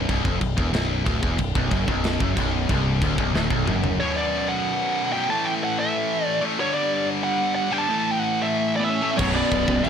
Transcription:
0.09 0.24 C1 loud
0.09 0.25 C2 loud
0.09 kick loud
0.09 china medium
0.24 0.40 F1 loud
0.24 0.41 F2 loud
0.24 kick loud
0.41 0.57 B0 medium
0.41 0.54 B1 medium
0.41 kick medium
0.41 china medium
0.57 0.72 E1 loud
0.57 0.73 E2 loud
0.57 kick loud
0.73 1.04 B0 loud
0.73 1.05 B1 loud
0.73 snare loud
0.73 china medium
1.05 1.22 D1 loud
1.05 1.22 D2 loud
1.05 kick loud
1.05 china medium
1.22 1.38 E1 medium
1.22 1.38 E2 loud
1.22 kick loud
1.38 1.54 B0 medium
1.38 1.52 B1 medium
1.38 kick medium
1.38 china medium
1.55 1.71 B0 loud
1.55 1.71 B1 loud
1.55 kick loud
1.71 1.87 F#1 loud
1.71 1.88 F#2 loud
1.71 kick loud
1.71 china medium
1.88 2.18 B0 loud
1.88 2.20 B1 loud
1.88 kick loud
2.04 snare loud
2.04 china medium
2.20 2.36 F#1 loud
2.20 2.37 F#2 loud
2.20 kick loud
2.37 2.67 B0 medium
2.37 2.69 B1 loud
2.37 kick loud
2.37 china medium
2.69 3.00 C1 medium
2.69 3.02 C2 loud
2.69 kick loud
2.69 china medium
3.02 3.17 D1 loud
3.02 3.18 D2 loud
3.02 kick loud
3.02 china medium
3.18 3.33 B0 loud
3.18 3.34 B1 loud
3.18 kick loud
3.34 3.50 D1 loud
3.34 3.50 D2 loud
3.34 snare medium
3.50 3.66 B0 loud
3.50 3.66 B1 loud
3.50 kick loud
3.67 3.98 F#1 medium
3.67 3.99 F#2 loud
3.67 mid tom medium
3.84 floor tom medium
4.00 5.12 B1 medium
4.00 5.12 F#2 loud
4.00 5.11 B2 loud
4.00 4.15 C#5 medium
4.17 4.50 D5 medium
4.48 5.12 F#5 loud
5.12 5.28 B1 medium
5.12 5.29 F#2 medium
5.12 5.28 B2 medium
5.12 5.30 G5 medium
5.29 6.42 A2 medium
5.29 6.41 E3 medium
5.29 6.40 A3 loud
5.29 5.46 A5 loud
5.45 5.50 G5 loud
5.64 5.79 F#5 medium
5.80 6.25 E5 loud
6.25 6.40 D5 loud
6.41 6.58 A2 medium
6.41 6.58 E3 medium
6.41 6.57 A3 medium
6.58 7.71 G2 medium
6.58 7.71 D3 loud
6.58 7.70 G3 loud
6.58 6.74 C#5 loud
6.74 7.05 D5 loud
7.24 7.54 F#5 loud
7.55 7.72 F#5 loud
7.71 7.88 G2 medium
7.71 7.88 D3 medium
7.71 7.87 G3 medium
7.71 7.80 G5 loud
7.78 8.09 A5 loud
7.89 9.01 A2 loud
7.89 9.02 E3 medium
7.89 9.00 A3 loud
8.11 8.19 G5 loud
8.19 8.45 F#5 loud
8.42 8.76 E5 loud
8.76 8.84 D5 medium
8.80 8.90 B3 medium
8.80 9.09 E5 medium
8.90 9.12 C#4 medium
9.02 9.19 A2 medium
9.02 9.18 E3 medium
9.02 9.17 A3 medium
9.18 9.41 B0 loud
9.18 9.89 B1 medium
9.18 9.89 F#2 loud
9.18 9.89 B2 loud
9.18 9.34 F#3 medium
9.18 9.33 C#5 loud
9.18 kick loud
9.18 crash loud
9.18 china medium
9.34 9.50 B1 medium
9.34 9.50 F#2 medium
9.34 9.50 B2 loud
9.34 9.80 B3 medium
9.34 9.85 D5 medium
9.51 9.63 B0 medium
9.51 9.66 B1 medium
9.51 9.66 F#2 medium
9.51 9.65 B2 loud
9.51 kick medium
9.51 china medium
9.66 9.79 B0 medium
9.66 9.81 B1 medium
9.66 9.81 F#2 medium
9.66 9.82 B2 medium
9.66 kick medium
9.82 9.89 B1 loud
9.82 9.89 F#2 loud
9.82 9.89 B2 loud
9.82 9.89 D4 medium
9.82 9.89 F#5 loud
9.82 china medium
9.86 9.89 B0 loud

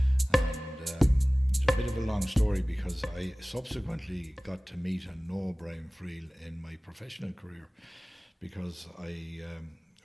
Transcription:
0.00 0.24 C2 medium
0.20 cabasa medium
0.34 kick loud
0.34 cross-stick loud
0.34 cabasa medium
0.53 cabasa soft
0.87 cabasa medium
1.01 2.26 C2 loud
1.01 kick loud
1.01 cabasa medium
1.21 cabasa soft
1.54 cabasa medium
1.68 kick loud
1.68 cross-stick loud
1.68 cabasa medium
1.88 cabasa soft
2.22 cabasa medium
2.36 3.61 A#1 medium
2.36 kick loud
2.36 cabasa medium
2.55 cabasa soft
2.89 cabasa medium
3.04 kick loud
3.04 cross-stick medium
3.04 cabasa medium
3.23 cabasa soft
3.56 cabasa medium
3.71 4.96 C2 medium
3.71 kick medium
3.71 cabasa soft
3.90 cabasa soft
4.24 cabasa medium
4.38 kick medium
4.38 cross-stick medium
4.38 cabasa medium
4.57 cabasa soft
4.91 cabasa medium
5.06 5.39 C2 medium
5.06 kick medium
5.06 cabasa medium
5.25 cabasa soft
5.40 5.61 D#2 loud
5.59 cabasa medium
5.73 6.31 A#1 medium
5.73 kick loud
5.73 cross-stick medium
5.73 cabasa medium
5.92 cabasa soft
6.26 cabasa medium

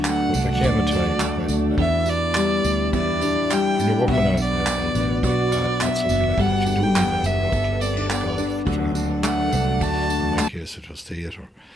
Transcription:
0.00 0.30 D2 medium
0.00 1.82 D3 medium
0.00 1.78 F#3 medium
0.00 0.34 D4 medium
0.00 0.35 D4 medium
0.00 0.63 F#4 medium
0.00 1.76 F#4 medium
0.00 0.92 A4 medium
0.00 1.76 D5 medium
0.00 1.73 A5 medium
0.00 6.32 D6 medium
0.05 1.20 A3 medium
0.05 0.63 A3 medium
0.05 0.48 F#5 medium
0.05 clap loud
0.05 tambourine medium
0.34 0.61 C2 medium
0.34 1.21 D4 medium
0.34 0.92 D4 medium
0.34 tambourine medium
0.52 0.67 F#5 medium
0.63 1.45 D2 loud
0.63 1.49 A3 medium
0.63 1.78 F#4 medium
0.63 1.51 D5 medium
0.63 kick medium
0.63 tambourine medium
0.91 1.49 D4 medium
0.91 1.78 A4 medium
0.91 tambourine medium
1.20 1.85 A3 medium
1.20 2.07 D4 medium
1.20 clap loud
1.20 tambourine medium
1.48 1.75 D2 medium
1.48 1.78 A3 medium
1.48 2.06 D4 soft
1.48 tambourine medium
1.78 2.60 E2 medium
1.78 4.08 E2 medium
1.78 2.36 B3 medium
1.78 2.91 E4 medium
1.78 4.06 G4 medium
1.78 3.21 G4 medium
1.78 4.06 E5 medium
1.78 2.10 E5 loud
1.78 6.34 B5 medium
1.78 kick loud
2.06 2.62 D4 medium
2.06 tambourine medium
2.07 2.64 D4 medium
2.07 2.94 D5 loud
2.07 tambourine soft
2.35 3.51 G3 medium
2.35 2.93 B3 medium
2.35 clap loud
2.35 tambourine medium
2.63 2.93 D2 medium
2.63 3.22 D4 medium
2.63 3.51 D4 medium
2.63 tambourine medium
2.92 4.04 E2 loud
2.92 3.80 B3 medium
2.92 4.08 E4 medium
2.92 3.54 D5 medium
2.92 kick medium
2.92 tambourine medium
3.21 3.78 D4 medium
3.21 4.08 G4 medium
3.21 tambourine medium
3.50 4.15 G3 medium
3.50 4.37 D4 medium
3.50 3.96 G5 loud
3.50 clap loud
3.50 tambourine medium
3.79 4.66 B3 medium
3.79 4.36 D4 medium
3.79 tambourine medium
3.79 tambourine soft
4.07 4.90 B1 medium
4.07 6.37 B2 medium
4.07 6.38 F#3 medium
4.07 5.23 F#4 medium
4.07 6.35 F#4 medium
4.07 5.51 F#4 medium
4.07 6.35 D5 medium
4.07 kick loud
4.12 4.37 E5 loud
4.36 4.94 D4 medium
4.36 tambourine medium
4.41 5.21 D5 loud
4.65 5.81 B3 medium
4.65 5.23 B3 medium
4.65 clap loud
4.65 tambourine medium
4.95 5.24 A1 medium
4.95 5.52 D4 medium
4.95 5.81 D4 medium
4.95 tambourine medium
5.23 6.05 B1 loud
5.23 6.10 B3 medium
5.23 6.38 F#4 medium
5.23 5.84 D5 medium
5.23 kick medium
5.23 tambourine medium
5.52 6.09 D4 medium
5.52 6.38 F#4 medium
5.52 tambourine medium
5.52 tambourine soft
5.81 6.96 B3 medium
5.81 6.67 D4 medium
5.81 6.42 E5 medium
5.81 clap loud
5.81 tambourine medium
6.09 6.35 F#1 medium
6.09 6.38 B3 medium
6.09 6.66 D4 soft
6.09 tambourine medium
6.09 tambourine soft
6.38 7.20 G1 medium
6.38 8.65 G3 medium
6.38 6.94 B3 medium
6.38 8.65 G4 medium
6.38 7.52 A4 medium
6.38 7.80 A4 medium
6.38 8.65 B4 medium
6.38 6.85 F#5 loud
6.38 10.49 A5 medium
6.38 10.49 D6 medium
6.38 kick loud
6.38 tambourine soft
6.66 7.24 D4 medium
6.66 7.22 D4 medium
6.66 tambourine medium
6.66 tambourine soft
6.83 7.27 G5 medium
6.95 7.51 B3 medium
6.95 8.08 B3 medium
6.95 clap loud
6.95 tambourine medium
7.23 7.50 F#1 medium
7.23 8.09 D4 medium
7.23 7.80 D4 medium
7.23 7.83 E5 loud
7.23 tambourine medium
7.23 tambourine soft
7.52 8.63 G1 loud
7.52 8.37 B3 medium
7.52 8.66 A4 medium
7.52 kick loud
7.52 tambourine medium
7.80 7.97 C4 medium
7.80 8.67 A4 medium
7.80 8.10 D5 medium
7.80 tambourine medium
7.80 tambourine soft
7.97 8.36 D4 soft
8.10 8.73 B3 medium
8.10 8.96 D4 medium
8.10 8.51 D5 medium
8.10 clap loud
8.10 tambourine medium
8.37 8.73 B3 medium
8.37 8.94 D4 medium
8.37 tambourine medium
8.37 tambourine soft
8.64 9.49 D2 loud
8.64 10.49 D3 medium
8.64 10.49 F#3 medium
8.64 10.49 F#4 medium
8.64 9.80 F#4 medium
8.64 10.08 A4 medium
8.64 10.49 D5 medium
8.64 kick loud
8.64 tambourine soft
8.95 9.11 C4 medium
8.95 9.52 D4 medium
8.95 tambourine medium
9.11 9.51 D4 medium
9.23 10.38 A3 medium
9.23 9.79 A3 medium
9.23 9.84 F#5 medium
9.23 clap loud
9.23 tambourine medium
9.52 9.79 C2 loud
9.52 10.38 D4 medium
9.52 10.10 D4 medium
9.52 tambourine medium
9.52 tambourine soft
9.81 10.49 D2 loud
9.81 10.49 A3 medium
9.81 10.49 F#4 medium
9.81 10.39 A5 loud
9.81 kick medium
9.81 tambourine medium
10.10 10.49 D4 medium
10.10 10.49 A4 medium
10.10 tambourine medium
10.38 10.49 A3 medium
10.38 10.49 D4 medium
10.38 10.49 A5 loud
10.38 clap loud
10.38 tambourine medium

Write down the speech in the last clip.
But there came a time when. Um, um, when you're working at uh, like at, at, something like that, you do need another outlet, be it golf, drama, whatever. In my case, it was theatre,